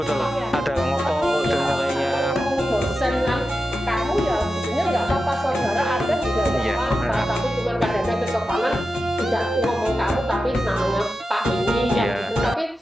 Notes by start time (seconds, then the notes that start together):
Already playing: A#1 C#5
0.07 F3 G#3 C#4 F4, high bongo, high conga, maracas
0.30 high conga, maracas
0.53 G#4 C5, high bongo, high conga, maracas
0.76 F2 G#3 C#4 F4 D#5, high bongo, high conga, maracas
0.98 C#4, muted steel-string acoustic guitar stroke, high bongo, high conga, maracas
1.21 D#2 G#3 C#4 F4 F5, high bongo, high conga, maracas
1.44 F2 F3 G#3 C#4 F4, high bongo, low bongo, high conga, maracas
1.67 F4, high bongo, high conga, maracas
1.89 C3 D#3 G#3 C4 F4 G5, high bongo, high conga, maracas
2.12 C5, high conga, maracas
2.36 F4 G#5, high bongo, high conga, maracas
2.58 C2 D#3 G#3 C4 F4 F5, high conga, maracas
2.81 muted steel-string acoustic guitar stroke, high bongo, high conga, low conga, maracas
2.98 D#5
3.04 D#3 G#3 C4 D#4 F4, high conga, maracas
3.13 F5
3.27 A#1 D#3 G#3 C4 F4, high bongo, low bongo, high conga, maracas
3.49 C#4 F5, maracas
3.72 F3 G#3 C#4 F4, high bongo, high conga, maracas
3.95 C#5, high conga, maracas
4.18 G#4, high bongo, high conga, maracas
4.40 F2 G#3 C#4 F4, high bongo, high conga, maracas
4.63 C#4, muted steel-string acoustic guitar stroke, high bongo, high conga, maracas
4.85 G#3 C#4 F4 F5, high bongo, high conga, maracas
5.07 F2 F3 G#3 C#4 F4 G5, high bongo, low bongo, high conga, maracas
5.32 F4, high bongo, maracas
5.54 C3 D#3 G#3 C4 F4 G#5, high bongo, high conga, maracas
5.76 C5, high conga, maracas
6.00 F4 F5, high bongo, high conga, maracas
6.22 C2 D#3 G#3 C4 F4 D#5, high conga, maracas
6.45 muted steel-string acoustic guitar stroke, high bongo, high conga, low conga, maracas
6.67 D#3 G#3 C4 D#4 F4, high conga, maracas
6.90 A#1 D#3 G#3 C4 F4, high bongo, low bongo, high conga, maracas
7.13 C#4 C#5, high conga, maracas
7.35 F3 G#3 C#4 F4, high bongo, maracas
7.59 high conga, maracas
7.81 G#4 C5, high bongo, high conga, maracas
8.04 F2 G#3 C#4 F4 D#5, high bongo, high conga, maracas
8.27 C#4, muted steel-string acoustic guitar stroke, high bongo, high conga, maracas
8.49 D#2 G#3 C#4 F4 F5, high bongo, high conga, maracas
8.73 F2 F3 G#3 C#4 F4, high bongo, low bongo, high conga, maracas
8.94 F4, high bongo, high conga, maracas
9.18 C3 D#3 G#3 C4 F4 G5, high bongo, high conga, maracas
9.40 C5, high conga, maracas
9.62 F4 G#5, high bongo, high conga, maracas
9.85 C2 D#3 G#3 C4 F4 F5, high conga, maracas
10.08 muted steel-string acoustic guitar stroke, high bongo, high conga, low conga, maracas
10.31 D#3 G#3 C4 D#4 F4, high conga, maracas
10.54 A#1 D#3 C4 D#5, high bongo, low bongo, high conga, maracas
10.76 C#4 C5, maracas
11.00 C#5
11.22 F5
11.44 A#1 G#3 A#3 C#4 F4 G#4 A#4, low bongo, high conga, maracas
11.67 A#1 G#3 A#3 C#4 F4 G#4 A#4, low bongo, high conga, maracas
11.89 A#1 G#3 A#3 C#4 F4 G#4 A#4, low bongo, high conga, maracas
12.15 F5
12.36 A#1 G#3 A#3 C#4 F4 G#4 A#4 G5, low bongo, high conga, maracas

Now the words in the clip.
betul. Ya. Ada ngokol dan yang ya, lainnya. ngomong dosen kan kamu ya sebenarnya nggak apa-apa saudara anda juga nggak Iya. apa-apa Ha. tapi cuma kadang-kadang kesopanan tidak ngomong kamu tapi namanya Pak ini kan Iya. gitu tapi